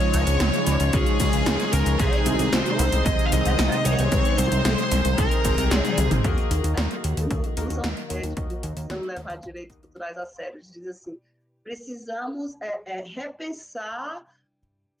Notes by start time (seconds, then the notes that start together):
Already playing: C#3 F3 G#3 C#4 D#4 F4 G#4 C#5 C#6
0.00 closed hi-hat
0.14 C#2, closed hi-hat, shaker
0.27 C#2, closed hi-hat, shaker
0.40 C#2, snare, closed hi-hat, shaker
0.53 closed hi-hat, shaker
0.67 C#2, snare, closed hi-hat, shaker
0.80 C#2, closed hi-hat, shaker
0.93 C#2 G#4 G#5, kick, closed hi-hat, shaker
1.06 closed hi-hat, shaker
1.20 C#2 C#3 G#3 C#4 F4 G#4 C#5, kick, closed hi-hat, shaker
1.33 C#2, closed hi-hat, shaker
1.46 C#2, snare, closed hi-hat, shaker
1.60 closed hi-hat, shaker
1.73 C#2 A#4 A#5, closed hi-hat, shaker
1.86 C#2, closed hi-hat, shaker
1.99 C2 C3 D#3 G#3 C4 D#4 G#4 C5 G#5, kick, closed hi-hat, shaker
2.13 closed hi-hat
2.26 C2, closed hi-hat, shaker
2.39 C2, closed hi-hat, shaker
2.53 C2 C5 C6, snare, closed hi-hat, shaker
2.66 closed hi-hat, shaker
2.79 C2, closed hi-hat, shaker
2.92 C2, closed hi-hat, shaker
3.06 C2 D#5 D#6, kick, closed hi-hat, shaker
3.19 closed hi-hat, shaker
3.25 F5 F6
3.32 C2 C3 G#3 C4 D#4 G#4 C5 D#5 D#6, closed hi-hat, shaker
3.45 C2, closed hi-hat, shaker
3.59 C2, snare, closed hi-hat, shaker
3.72 closed hi-hat, shaker
3.85 C2 C#5 C#6, closed hi-hat, shaker
3.99 C2, closed hi-hat, shaker
4.12 C2 C3 G#3 C4 D#4 G#4 C5, kick, closed hi-hat, shaker
4.25 closed hi-hat, shaker
4.38 C2 C5 C6, closed hi-hat, shaker
4.52 C2, closed hi-hat, shaker
4.65 C2, snare, closed hi-hat, shaker
4.78 closed hi-hat, shaker
4.92 C2, snare, closed hi-hat, shaker
5.05 C2, closed hi-hat, shaker
5.18 C2 A#4 A#5, kick, closed hi-hat, shaker
5.31 closed hi-hat, shaker
5.45 G#1 C3 G#3 C4 D#4 G#4 C5, kick, closed hi-hat, shaker
5.58 C2, closed hi-hat, shaker
5.71 C2 G#4 G#5, snare, closed hi-hat, shaker
5.85 snare, closed hi-hat, high tom, shaker
5.98 C2, closed hi-hat, mid tom, shaker
6.11 G#1, closed hi-hat, mid tom, shaker
6.24 D#2 D#3 A#3 D#4 F#4 A#4 D#5, kick, closed hi-hat
6.38 closed hi-hat
6.51 D#2, closed hi-hat
6.64 D#2, closed hi-hat
6.77 D#2, snare, closed hi-hat
6.91 closed hi-hat
7.04 D#2, closed hi-hat
7.17 D#2, closed hi-hat
7.31 D#2, kick, closed hi-hat
7.44 closed hi-hat
7.57 D#2 D#3 A#3 D#4 F#4 A#4 D#5, closed hi-hat
7.70 D#2, closed hi-hat
7.84 D#2, snare, closed hi-hat
7.97 closed hi-hat
8.10 D#2, closed hi-hat
8.23 D#2, closed hi-hat
8.37 D#2 D#3 A#3 D#4 F#4 A#4 D#5, kick, closed hi-hat
8.50 closed hi-hat
8.63 D#2, closed hi-hat
8.77 D#2, closed hi-hat
8.90 D#2, snare, closed hi-hat
9.03 closed hi-hat
9.17 D#2, snare, closed hi-hat
9.30 D#2, closed hi-hat
9.43 D#2, kick, closed hi-hat
9.56 closed hi-hat
9.70 D#2 D#3 A#3 D#4 F#4 A#4 D#5, kick, closed hi-hat
9.83 D#2, closed hi-hat
9.96 D#2, snare, closed hi-hat
10.10 closed hi-hat
10.23 D#2, closed hi-hat
10.36 D#2, closed hi-hat